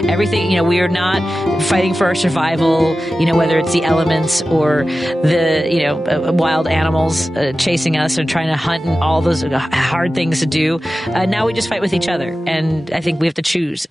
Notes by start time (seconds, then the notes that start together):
0.03 G2 F4
0.35 G3 A4
0.93 D4
1.14 G3 G4
1.46 F4
1.70 G3 F4
2.04 D4
2.25 C3
2.57 F3 E4
2.80 F4
3.12 A#4
3.33 F3 A4
3.67 G4
3.89 F3 F4
4.06 A4
4.23 G4
4.46 C3
4.78 F3
5.02 C4
5.34 C4
5.55 F3
5.90 C4
6.11 F3
6.44 F4
6.65 F2 A4
6.98 A4
7.20 muted steel-string acoustic guitar stroke
7.54 C3
8.30 muted steel-string acoustic guitar stroke
8.64 A4
8.86 F2 A4
9.21 A4
9.42 muted steel-string acoustic guitar stroke
9.74 C3
10.51 muted steel-string acoustic guitar stroke
10.85 A4
11.06 A#2 F4
11.40 A#4
11.60 muted steel-string acoustic guitar stroke
11.93 F3
12.70 muted steel-string acoustic guitar stroke
13.04 F4